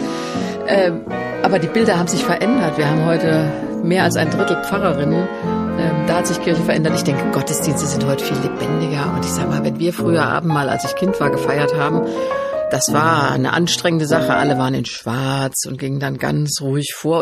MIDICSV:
0, 0, Header, 1, 3, 480
1, 0, Start_track
1, 0, Key_signature, -5, "minor"
1, 0, Tempo, 361882
1, 1422, Time_signature, 4, 2, 24, 8
1, 19446, End_track
2, 0, Start_track
2, 0, Title_t, "Saxophone section"
2, 0, Program_c, 0, 65
2, 33, Note_on_c, 0, 52, 68
2, 34, Note_on_c, 0, 59, 61
2, 35, Note_on_c, 0, 61, 65
2, 36, Note_on_c, 0, 66, 72
2, 487, Note_off_c, 0, 52, 0
2, 488, Note_off_c, 0, 59, 0
2, 488, Note_off_c, 0, 61, 0
2, 489, Note_off_c, 0, 66, 0
2, 510, Note_on_c, 0, 68, 83
2, 512, Note_on_c, 0, 61, 70
2, 513, Note_on_c, 0, 64, 67
2, 515, Note_on_c, 0, 54, 68
2, 1270, Note_off_c, 0, 68, 0
2, 1271, Note_off_c, 0, 61, 0
2, 1271, Note_off_c, 0, 64, 0
2, 1273, Note_off_c, 0, 54, 0
2, 1465, Note_on_c, 0, 59, 80
2, 1467, Note_on_c, 0, 70, 84
2, 1469, Note_on_c, 0, 75, 100
2, 1470, Note_on_c, 0, 66, 77
2, 1728, Note_off_c, 0, 59, 0
2, 1729, Note_off_c, 0, 70, 0
2, 1730, Note_off_c, 0, 66, 0
2, 1730, Note_off_c, 0, 75, 0
2, 1751, Note_on_c, 0, 71, 96
2, 1753, Note_on_c, 0, 63, 84
2, 1758, Note_on_c, 0, 70, 92
2, 1760, Note_on_c, 0, 54, 86
2, 2220, Note_off_c, 0, 71, 0
2, 2221, Note_off_c, 0, 63, 0
2, 2223, Note_off_c, 0, 70, 0
2, 2224, Note_off_c, 0, 54, 0
2, 2245, Note_on_c, 0, 59, 73
2, 2248, Note_on_c, 0, 63, 73
2, 2249, Note_on_c, 0, 54, 75
2, 2249, Note_on_c, 0, 70, 81
2, 2707, Note_off_c, 0, 59, 0
2, 2708, Note_off_c, 0, 63, 0
2, 2709, Note_off_c, 0, 54, 0
2, 2709, Note_off_c, 0, 70, 0
2, 2740, Note_on_c, 0, 68, 72
2, 2741, Note_on_c, 0, 58, 64
2, 2742, Note_on_c, 0, 61, 63
2, 2746, Note_on_c, 0, 53, 61
2, 2881, Note_off_c, 0, 58, 0
2, 2881, Note_off_c, 0, 68, 0
2, 2882, Note_off_c, 0, 61, 0
2, 2884, Note_off_c, 0, 53, 0
2, 2912, Note_on_c, 0, 54, 70
2, 2914, Note_on_c, 0, 59, 74
2, 2915, Note_on_c, 0, 63, 71
2, 2917, Note_on_c, 0, 70, 83
2, 3038, Note_off_c, 0, 54, 0
2, 3039, Note_off_c, 0, 59, 0
2, 3041, Note_off_c, 0, 63, 0
2, 3042, Note_off_c, 0, 70, 0
2, 3216, Note_on_c, 0, 74, 94
2, 3217, Note_on_c, 0, 70, 82
2, 3219, Note_on_c, 0, 66, 76
2, 3220, Note_on_c, 0, 60, 79
2, 3641, Note_off_c, 0, 70, 0
2, 3641, Note_off_c, 0, 74, 0
2, 3643, Note_off_c, 0, 60, 0
2, 3643, Note_off_c, 0, 66, 0
2, 3690, Note_on_c, 0, 72, 83
2, 3691, Note_on_c, 0, 58, 78
2, 3691, Note_on_c, 0, 63, 80
2, 3691, Note_on_c, 0, 66, 83
2, 4118, Note_off_c, 0, 72, 0
2, 4119, Note_off_c, 0, 58, 0
2, 4119, Note_off_c, 0, 63, 0
2, 4119, Note_off_c, 0, 66, 0
2, 4169, Note_on_c, 0, 57, 67
2, 4169, Note_on_c, 0, 73, 78
2, 4173, Note_on_c, 0, 63, 66
2, 4177, Note_on_c, 0, 66, 65
2, 4763, Note_off_c, 0, 57, 0
2, 4763, Note_off_c, 0, 73, 0
2, 4765, Note_off_c, 0, 63, 0
2, 4767, Note_off_c, 0, 66, 0
2, 5630, Note_on_c, 0, 60, 75
2, 5630, Note_on_c, 0, 68, 75
2, 5632, Note_on_c, 0, 65, 79
2, 5632, Note_on_c, 0, 75, 87
2, 5767, Note_off_c, 0, 60, 0
2, 5768, Note_off_c, 0, 68, 0
2, 5768, Note_off_c, 0, 75, 0
2, 5769, Note_off_c, 0, 65, 0
2, 5805, Note_on_c, 0, 61, 70
2, 5805, Note_on_c, 0, 77, 87
2, 5808, Note_on_c, 0, 68, 82
2, 5808, Note_on_c, 0, 70, 73
2, 6225, Note_off_c, 0, 61, 0
2, 6225, Note_off_c, 0, 77, 0
2, 6227, Note_off_c, 0, 68, 0
2, 6227, Note_off_c, 0, 70, 0
2, 6278, Note_on_c, 0, 73, 87
2, 6284, Note_on_c, 0, 58, 74
2, 6286, Note_on_c, 0, 65, 73
2, 6286, Note_on_c, 0, 68, 72
2, 6734, Note_off_c, 0, 73, 0
2, 6737, Note_off_c, 0, 58, 0
2, 6737, Note_off_c, 0, 65, 0
2, 6737, Note_off_c, 0, 68, 0
2, 6761, Note_on_c, 0, 70, 93
2, 6763, Note_on_c, 0, 65, 81
2, 6765, Note_on_c, 0, 56, 71
2, 6765, Note_on_c, 0, 61, 74
2, 7183, Note_off_c, 0, 70, 0
2, 7185, Note_off_c, 0, 56, 0
2, 7185, Note_off_c, 0, 61, 0
2, 7185, Note_off_c, 0, 65, 0
2, 7228, Note_on_c, 0, 69, 92
2, 7231, Note_on_c, 0, 53, 76
2, 7234, Note_on_c, 0, 60, 72
2, 7234, Note_on_c, 0, 63, 73
2, 7492, Note_off_c, 0, 69, 0
2, 7493, Note_off_c, 0, 53, 0
2, 7495, Note_off_c, 0, 60, 0
2, 7495, Note_off_c, 0, 63, 0
2, 7519, Note_on_c, 0, 63, 85
2, 7522, Note_on_c, 0, 72, 93
2, 7524, Note_on_c, 0, 65, 96
2, 7525, Note_on_c, 0, 57, 89
2, 8945, Note_off_c, 0, 63, 0
2, 8947, Note_off_c, 0, 72, 0
2, 8948, Note_off_c, 0, 57, 0
2, 8948, Note_off_c, 0, 65, 0
2, 9115, Note_on_c, 0, 68, 79
2, 9119, Note_on_c, 0, 73, 83
2, 9122, Note_on_c, 0, 65, 73
2, 9123, Note_on_c, 0, 58, 81
2, 9250, Note_off_c, 0, 68, 0
2, 9253, Note_off_c, 0, 73, 0
2, 9255, Note_off_c, 0, 65, 0
2, 9256, Note_off_c, 0, 58, 0
2, 9421, Note_on_c, 0, 61, 85
2, 9421, Note_on_c, 0, 65, 76
2, 9423, Note_on_c, 0, 70, 102
2, 9426, Note_on_c, 0, 56, 76
2, 9863, Note_off_c, 0, 61, 0
2, 9863, Note_off_c, 0, 65, 0
2, 9864, Note_off_c, 0, 70, 0
2, 9866, Note_off_c, 0, 56, 0
2, 9896, Note_on_c, 0, 68, 73
2, 9899, Note_on_c, 0, 61, 65
2, 9904, Note_on_c, 0, 53, 63
2, 9905, Note_on_c, 0, 58, 69
2, 10059, Note_off_c, 0, 68, 0
2, 10060, Note_off_c, 0, 61, 0
2, 10063, Note_off_c, 0, 53, 0
2, 10063, Note_off_c, 0, 58, 0
2, 10082, Note_on_c, 0, 61, 75
2, 10083, Note_on_c, 0, 72, 80
2, 10086, Note_on_c, 0, 65, 69
2, 10088, Note_on_c, 0, 56, 73
2, 10303, Note_off_c, 0, 61, 0
2, 10303, Note_off_c, 0, 72, 0
2, 10304, Note_off_c, 0, 65, 0
2, 10306, Note_off_c, 0, 56, 0
2, 10321, Note_on_c, 0, 68, 66
2, 10384, Note_off_c, 0, 68, 0
2, 10399, Note_on_c, 0, 56, 67
2, 10401, Note_on_c, 0, 65, 70
2, 10402, Note_on_c, 0, 61, 61
2, 10402, Note_on_c, 0, 70, 77
2, 10554, Note_off_c, 0, 61, 0
2, 10562, Note_off_c, 0, 56, 0
2, 10563, Note_off_c, 0, 65, 0
2, 10564, Note_off_c, 0, 70, 0
2, 10567, Note_on_c, 0, 58, 67
2, 10569, Note_on_c, 0, 68, 80
2, 10570, Note_on_c, 0, 61, 74
2, 10576, Note_on_c, 0, 53, 72
2, 10861, Note_off_c, 0, 58, 0
2, 10862, Note_off_c, 0, 61, 0
2, 10862, Note_off_c, 0, 68, 0
2, 10865, Note_off_c, 0, 53, 0
2, 10873, Note_on_c, 0, 66, 83
2, 10875, Note_on_c, 0, 51, 77
2, 10878, Note_on_c, 0, 58, 73
2, 10878, Note_on_c, 0, 60, 76
2, 11309, Note_off_c, 0, 66, 0
2, 11310, Note_off_c, 0, 51, 0
2, 11312, Note_off_c, 0, 58, 0
2, 11312, Note_off_c, 0, 60, 0
2, 11354, Note_on_c, 0, 60, 73
2, 11355, Note_on_c, 0, 54, 75
2, 11359, Note_on_c, 0, 63, 76
2, 11362, Note_on_c, 0, 68, 83
2, 11790, Note_off_c, 0, 54, 0
2, 11790, Note_off_c, 0, 60, 0
2, 11792, Note_off_c, 0, 63, 0
2, 11794, Note_off_c, 0, 68, 0
2, 11837, Note_on_c, 0, 63, 65
2, 11841, Note_on_c, 0, 60, 68
2, 11843, Note_on_c, 0, 69, 76
2, 11845, Note_on_c, 0, 54, 67
2, 12784, Note_off_c, 0, 63, 0
2, 12786, Note_off_c, 0, 60, 0
2, 12787, Note_off_c, 0, 69, 0
2, 12788, Note_off_c, 0, 54, 0
2, 19446, End_track
3, 0, Start_track
3, 0, Title_t, "Grand piano"
3, 0, Program_c, 1, 0
3, 0, Note_on_c, 1, 59, 45
3, 0, Note_on_c, 1, 61, 40
3, 0, Note_on_c, 1, 64, 46
3, 299, Note_off_c, 1, 59, 0
3, 301, Note_off_c, 1, 61, 0
3, 302, Note_off_c, 1, 64, 0
3, 454, Note_on_c, 1, 42, 56
3, 457, Note_on_c, 1, 58, 56
3, 872, Note_off_c, 1, 42, 0
3, 873, Note_off_c, 1, 58, 0
3, 929, Note_on_c, 1, 54, 47
3, 934, Note_on_c, 1, 58, 39
3, 936, Note_on_c, 1, 64, 49
3, 1256, Note_off_c, 1, 54, 0
3, 1259, Note_off_c, 1, 58, 0
3, 1260, Note_off_c, 1, 64, 0
3, 1414, Note_on_c, 1, 35, 54
3, 1833, Note_off_c, 1, 35, 0
3, 1901, Note_on_c, 1, 58, 43
3, 1905, Note_on_c, 1, 59, 39
3, 1912, Note_on_c, 1, 63, 48
3, 2224, Note_off_c, 1, 58, 0
3, 2225, Note_off_c, 1, 59, 0
3, 2229, Note_off_c, 1, 63, 0
3, 2393, Note_on_c, 1, 30, 60
3, 2803, Note_off_c, 1, 30, 0
3, 2864, Note_on_c, 1, 58, 49
3, 2874, Note_on_c, 1, 59, 44
3, 2879, Note_on_c, 1, 63, 49
3, 3186, Note_off_c, 1, 58, 0
3, 3191, Note_off_c, 1, 59, 0
3, 3193, Note_off_c, 1, 63, 0
3, 3355, Note_on_c, 1, 36, 58
3, 3765, Note_off_c, 1, 36, 0
3, 3831, Note_on_c, 1, 58, 41
3, 3840, Note_on_c, 1, 60, 41
3, 3845, Note_on_c, 1, 63, 47
3, 4150, Note_off_c, 1, 58, 0
3, 4154, Note_off_c, 1, 60, 0
3, 4157, Note_off_c, 1, 63, 0
3, 4316, Note_on_c, 1, 51, 56
3, 4319, Note_on_c, 1, 35, 58
3, 4726, Note_off_c, 1, 51, 0
3, 4727, Note_off_c, 1, 35, 0
3, 4796, Note_on_c, 1, 57, 45
3, 4801, Note_on_c, 1, 59, 41
3, 4806, Note_on_c, 1, 61, 40
3, 4812, Note_on_c, 1, 63, 51
3, 5113, Note_off_c, 1, 57, 0
3, 5115, Note_off_c, 1, 59, 0
3, 5118, Note_off_c, 1, 61, 0
3, 5121, Note_off_c, 1, 63, 0
3, 5279, Note_on_c, 1, 34, 54
3, 5286, Note_on_c, 1, 46, 56
3, 5687, Note_off_c, 1, 34, 0
3, 5692, Note_off_c, 1, 46, 0
3, 5744, Note_on_c, 1, 56, 39
3, 5746, Note_on_c, 1, 58, 40
3, 5758, Note_on_c, 1, 61, 48
3, 6067, Note_off_c, 1, 56, 0
3, 6068, Note_off_c, 1, 58, 0
3, 6074, Note_off_c, 1, 61, 0
3, 6238, Note_on_c, 1, 29, 54
3, 6647, Note_off_c, 1, 29, 0
3, 6710, Note_on_c, 1, 56, 48
3, 6714, Note_on_c, 1, 58, 44
3, 6721, Note_on_c, 1, 61, 50
3, 7030, Note_off_c, 1, 56, 0
3, 7032, Note_off_c, 1, 58, 0
3, 7036, Note_off_c, 1, 61, 0
3, 7187, Note_on_c, 1, 41, 54
3, 7189, Note_on_c, 1, 57, 57
3, 7601, Note_off_c, 1, 41, 0
3, 7603, Note_off_c, 1, 57, 0
3, 7673, Note_on_c, 1, 53, 47
3, 7681, Note_on_c, 1, 63, 50
3, 7684, Note_on_c, 1, 57, 42
3, 7992, Note_off_c, 1, 53, 0
3, 7996, Note_off_c, 1, 63, 0
3, 7997, Note_off_c, 1, 57, 0
3, 8158, Note_on_c, 1, 36, 62
3, 8567, Note_off_c, 1, 36, 0
3, 8627, Note_on_c, 1, 53, 50
3, 8639, Note_on_c, 1, 57, 48
3, 8639, Note_on_c, 1, 63, 52
3, 8949, Note_off_c, 1, 53, 0
3, 8955, Note_off_c, 1, 57, 0
3, 8955, Note_off_c, 1, 63, 0
3, 9111, Note_on_c, 1, 34, 61
3, 9523, Note_off_c, 1, 34, 0
3, 9584, Note_on_c, 1, 56, 49
3, 9591, Note_on_c, 1, 61, 46
3, 9593, Note_on_c, 1, 58, 44
3, 9907, Note_off_c, 1, 56, 0
3, 9910, Note_off_c, 1, 61, 0
3, 9912, Note_off_c, 1, 58, 0
3, 10072, Note_on_c, 1, 29, 58
3, 10484, Note_off_c, 1, 29, 0
3, 10538, Note_on_c, 1, 58, 44
3, 10540, Note_on_c, 1, 56, 51
3, 10541, Note_on_c, 1, 61, 52
3, 10864, Note_off_c, 1, 58, 0
3, 10865, Note_off_c, 1, 56, 0
3, 10865, Note_off_c, 1, 61, 0
3, 11032, Note_on_c, 1, 36, 59
3, 11444, Note_off_c, 1, 36, 0
3, 11511, Note_on_c, 1, 58, 45
3, 11519, Note_on_c, 1, 60, 37
3, 11519, Note_on_c, 1, 63, 54
3, 11830, Note_off_c, 1, 58, 0
3, 11834, Note_off_c, 1, 60, 0
3, 11834, Note_off_c, 1, 63, 0
3, 11994, Note_on_c, 1, 41, 61
3, 12404, Note_off_c, 1, 41, 0
3, 12458, Note_on_c, 1, 54, 53
3, 12458, Note_on_c, 1, 57, 44
3, 12462, Note_on_c, 1, 63, 44
3, 12468, Note_on_c, 1, 65, 50
3, 12783, Note_off_c, 1, 54, 0
3, 12783, Note_off_c, 1, 57, 0
3, 12785, Note_off_c, 1, 63, 0
3, 12788, Note_off_c, 1, 65, 0
3, 13239, Note_on_c, 1, 46, 50
3, 13241, Note_on_c, 1, 56, 45
3, 13257, Note_on_c, 1, 61, 53
3, 13527, Note_off_c, 1, 46, 0
3, 13528, Note_off_c, 1, 56, 0
3, 13537, Note_off_c, 1, 61, 0
3, 13925, Note_on_c, 1, 80, 78
3, 14205, Note_on_c, 1, 77, 71
3, 14210, Note_off_c, 1, 80, 0
3, 14379, Note_off_c, 1, 77, 0
3, 14387, Note_on_c, 1, 73, 72
3, 14680, Note_off_c, 1, 73, 0
3, 14689, Note_on_c, 1, 70, 70
3, 14860, Note_off_c, 1, 70, 0
3, 14860, Note_on_c, 1, 49, 48
3, 14869, Note_on_c, 1, 59, 44
3, 14879, Note_on_c, 1, 64, 48
3, 14895, Note_on_c, 1, 71, 73
3, 15174, Note_off_c, 1, 71, 0
3, 15175, Note_on_c, 1, 70, 75
3, 15343, Note_off_c, 1, 70, 0
3, 15358, Note_on_c, 1, 71, 83
3, 15606, Note_off_c, 1, 49, 0
3, 15610, Note_off_c, 1, 59, 0
3, 15616, Note_off_c, 1, 64, 0
3, 15645, Note_off_c, 1, 71, 0
3, 15655, Note_on_c, 1, 69, 65
3, 15816, Note_on_c, 1, 54, 46
3, 15823, Note_off_c, 1, 69, 0
3, 15826, Note_on_c, 1, 58, 45
3, 15833, Note_on_c, 1, 64, 50
3, 15848, Note_on_c, 1, 70, 66
3, 16129, Note_on_c, 1, 72, 67
3, 16130, Note_off_c, 1, 70, 0
3, 16175, Note_off_c, 1, 54, 0
3, 16180, Note_off_c, 1, 58, 0
3, 16184, Note_off_c, 1, 64, 0
3, 16300, Note_off_c, 1, 72, 0
3, 16326, Note_on_c, 1, 73, 78
3, 16609, Note_off_c, 1, 73, 0
3, 16617, Note_on_c, 1, 75, 70
3, 17077, Note_on_c, 1, 47, 52
3, 17093, Note_on_c, 1, 58, 46
3, 17096, Note_on_c, 1, 63, 54
3, 17695, Note_off_c, 1, 75, 0
3, 18645, Note_off_c, 1, 47, 0
3, 18652, Note_off_c, 1, 58, 0
3, 18654, Note_off_c, 1, 63, 0
3, 18697, Note_on_c, 1, 48, 50
3, 18703, Note_on_c, 1, 58, 43
3, 18715, Note_on_c, 1, 63, 52
3, 18725, Note_on_c, 1, 75, 69
3, 19008, Note_off_c, 1, 75, 0
3, 19014, Note_on_c, 1, 77, 79
3, 19181, Note_off_c, 1, 77, 0
3, 19203, Note_on_c, 1, 78, 66
3, 19446, Note_off_c, 1, 48, 0
3, 19446, Note_off_c, 1, 58, 0
3, 19446, Note_off_c, 1, 63, 0
3, 19446, Note_off_c, 1, 78, 0
3, 19446, End_track
0, 0, End_of_file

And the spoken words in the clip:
Ähm, aber die Bilder haben sich verändert. Wir haben heute mehr als ein Drittel Pfarrerinnen. Ähm, da hat sich Kirche verändert. Ich denke, Gottesdienste sind heute viel lebendiger. Und ich sag mal, wenn wir früher Abendmahl, als ich Kind war, gefeiert haben, das war eine anstrengende Sache. Alle waren in Schwarz und gingen dann ganz ruhig vor.